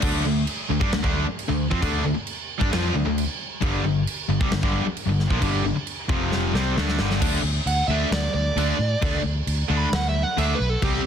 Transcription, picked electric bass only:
0.03 D2
0.25 D2
0.70 D2
0.81 G2
0.94 D2
1.03 D2
1.50 D2
1.71 F2
1.82 D2
2.05 D2
2.17 muted picked electric bass stroke
2.61 G2
2.73 F2
2.95 D2
3.05 D2
3.62 G1
3.83 G1
4.28 G1
4.41 C2
4.51 G1
4.63 G1
5.07 G1
5.30 A#1
5.41 G1
5.64 G1
6.09 F1
6.53 C2
6.77 D2
6.98 G1
7.22 D2
7.43 D2
7.66 D2
7.88 D2
8.11 D2
8.34 D2
8.56 D2
8.79 A2
9.02 D2
9.24 D2
9.47 D2
9.70 D2
9.92 D2
10.38 D2
10.60 B1
10.82 C2

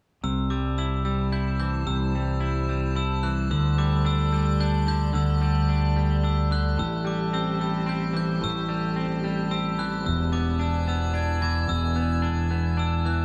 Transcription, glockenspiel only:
0.24 E6
0.50 D6
0.78 E6
1.05 E6
1.33 G6
1.60 G6
1.87 E6
2.96 E6
3.23 F#6
3.51 E6
3.78 D6
4.06 E6
4.34 E6
4.61 G6
4.88 G6
5.15 E6
6.24 E6
6.52 F#6
6.79 E6
7.07 D6
7.34 E6
7.61 E6
7.89 G6
8.17 G6
8.44 E6
9.51 E6
9.79 F#6
10.06 E6
10.33 D6
10.61 E6
10.89 E6
11.15 G#6
11.42 G#6
11.69 E6
12.79 E6
13.06 F#6

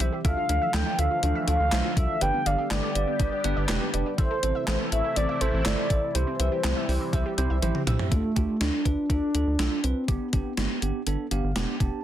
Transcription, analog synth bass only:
0.25 D2
0.49 D2
0.74 D2
0.98 D2
1.23 D2
1.48 D2
1.60 D2
1.72 B1
1.97 C2
2.22 G1
2.46 G1
2.71 G1
2.95 G1
3.20 G1
3.44 G1
3.57 G1
3.69 E1
3.94 F1
4.18 A1
4.43 A1
4.68 A1
4.92 A1
5.17 A1
5.41 A1
5.54 A1
5.66 G1
5.90 A1
6.15 C2
6.40 C2
6.64 C2
6.88 C2
7.13 C2
7.38 C2
7.50 C2
7.62 A1
7.87 B1
8.12 D2
8.37 D2
8.61 D2
8.85 D2
9.10 D2
9.35 D2
9.47 D2
9.59 B1
9.84 C2
10.08 G1
10.33 G1
10.58 G1
10.82 G1
11.07 G1
11.31 G1
11.44 G1
11.56 E1
11.80 F1

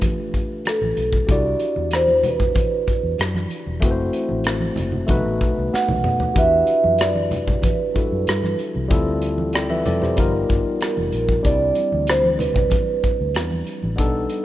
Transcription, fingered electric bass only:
0.81 A1
0.97 B1
1.29 C2
1.77 E2
2.88 muted fingered electric bass stroke
3.03 E2
3.19 F#2
3.67 E1
3.83 F#1
4.31 A1
4.78 F#1
5.10 B1
5.26 A1
5.41 B1
5.58 C2
5.74 muted fingered electric bass stroke
5.90 B1
6.05 B2
6.36 E2
6.84 F#2
7.96 muted fingered electric bass stroke
8.12 F#2
8.28 G2
8.76 C2
8.91 D2
9.87 F2
10.18 G1
10.50 G1
10.98 F1
11.13 A#1
11.45 C2
11.93 D2
13.04 muted fingered electric bass stroke
13.20 D2
13.36 E2
13.84 A1
13.99 B1

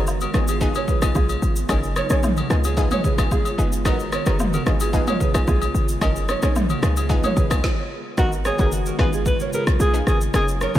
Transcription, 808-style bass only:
Already playing: F#1
0.34 G#1
1.02 A#1
1.15 B1
1.42 G#1
1.69 F#1
2.10 A#1
2.50 C#2
3.18 G#1
3.58 F#1
3.85 G#1
4.26 F#1
4.66 G#1
5.34 A#1
5.48 B1
5.74 G#1
6.01 F#1
6.43 A#1
6.83 C#2
7.37 G#1
7.51 B1
8.18 G#1
8.59 F#1
8.99 G#1
9.67 A#1
9.80 B1
10.07 G#1
10.34 F#1

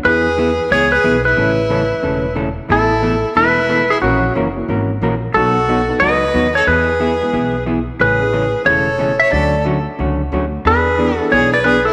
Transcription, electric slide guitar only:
0.05 B4
0.72 C#5
0.92 B4
1.25 B4
2.72 A4
3.37 B4
3.90 G#4
4.02 F#4
5.34 A4
6.00 D#5
6.55 C#5
6.68 B4
8.01 B4
8.66 C#5
9.20 E5
9.32 D5
10.67 B4
11.18 A4
11.32 C#5
11.54 D5
11.64 B4
11.85 A4

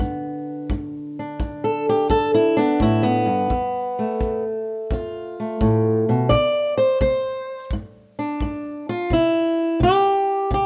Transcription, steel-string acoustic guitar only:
Already playing: D3 B3
0.00 G2
0.71 G2
1.19 D4
1.40 G2
1.64 A4
1.89 G4
2.10 G2 A4
2.34 E4
2.57 B3 D4
2.80 A2 E4
3.03 B3
3.26 G2
3.51 F2
3.99 A3
4.21 F2
4.92 F2 F4
5.40 A3
5.61 A2
6.09 B2
6.29 C3 D5
6.78 C5
7.01 C3 C5
7.73 G2
8.19 D4
8.42 G2
8.89 F4
9.11 C3 E4
9.80 C3 G4
10.51 C3 G4

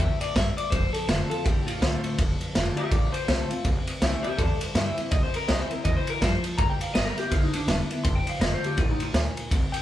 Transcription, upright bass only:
0.00 E2
0.21 muted upright bass stroke
0.36 G2
0.58 muted upright bass stroke
0.72 F1
0.94 muted upright bass stroke
1.08 F1
1.30 muted upright bass stroke
1.46 A1
1.68 muted upright bass stroke
1.81 C2
2.03 muted upright bass stroke
2.18 F1
2.40 muted upright bass stroke
2.55 F1
2.77 muted upright bass stroke
2.92 A1
3.13 muted upright bass stroke
3.28 C2
3.51 muted upright bass stroke
3.64 C2
3.87 muted upright bass stroke
4.01 C2
4.23 muted upright bass stroke
4.39 E2
4.60 muted upright bass stroke
4.75 G2
4.98 muted upright bass stroke
5.12 C2
5.34 muted upright bass stroke
5.49 C2
5.70 muted upright bass stroke
5.85 E2
6.06 muted upright bass stroke
6.22 G2
6.44 muted upright bass stroke
6.59 G1
6.80 muted upright bass stroke
6.95 G1
7.16 muted upright bass stroke
7.32 B1
7.53 muted upright bass stroke
7.67 E1
7.89 muted upright bass stroke
8.05 F1
8.26 muted upright bass stroke
8.39 F1
8.62 muted upright bass stroke
8.78 A1
8.99 muted upright bass stroke
9.14 D2
9.36 muted upright bass stroke
9.52 C2
9.72 muted upright bass stroke

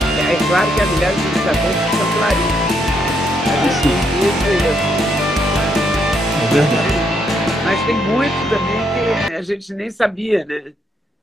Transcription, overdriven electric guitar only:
Already playing: F5
0.42 C5
1.37 D5
1.55 E5
1.88 B5
1.94 C6
2.30 B5
2.68 A5
2.87 A5
3.06 A5
3.44 G5
3.65 F5
4.44 D5
4.62 E5
5.01 E5
5.19 D5
5.56 E5
5.76 D5
5.96 D5
6.14 E5
7.66 C5
8.22 C5
8.40 C5
8.79 E5
9.17 D5

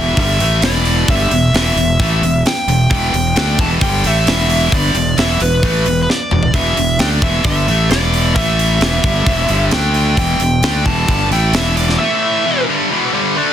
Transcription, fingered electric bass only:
Already playing: E1
0.17 G1
0.41 A1
0.63 E1
1.08 G1
1.31 E1
1.54 E1
1.76 E1
1.99 A1
2.22 E1
2.67 E1
2.91 E1
3.13 E1
3.36 D2
3.58 E1
3.81 G1
4.04 A1
4.27 E1
4.72 G1
4.95 E1
5.18 E1
5.41 E1
5.63 A1
5.85 E1
6.32 E1
6.53 E1
6.77 E1
7.00 D2
7.22 E1
7.44 G1
7.68 A1
7.90 E1
8.35 A1
8.81 E1
9.04 G1
9.26 E1
9.50 G1
9.72 D2
10.17 E1
10.39 E1
10.62 D2
10.86 E1
11.09 G1
11.31 A1
11.53 E1

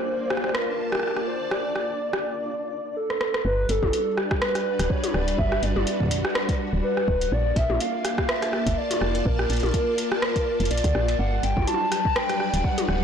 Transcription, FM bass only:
3.45 G1
3.69 G1
3.83 G1
4.79 D1
5.14 D1
5.38 G1
5.63 G1
5.76 G1
6.73 D1
7.08 D1
7.32 A#1
7.56 A#1
7.70 A#1
8.66 F1
9.01 F1
9.26 A#1
9.50 A#1
9.63 A#1
10.60 F1
10.71 A#1
10.84 D2
10.95 A#1
11.19 G1
11.43 G1
11.57 G1
12.54 D1
12.88 D1

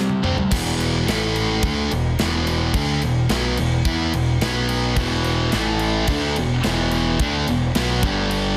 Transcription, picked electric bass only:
Already playing: C3
0.23 D2
0.52 E1
1.07 A1
1.62 D2
1.91 E1
2.19 E1
2.74 D2
3.03 E1
3.30 B1
3.58 E1
3.85 E2
4.14 E1
4.42 B1
4.97 E1
5.54 A1
6.08 D2
6.38 E1
6.65 E1
7.20 D2
7.47 E1
7.76 B1
8.03 G1

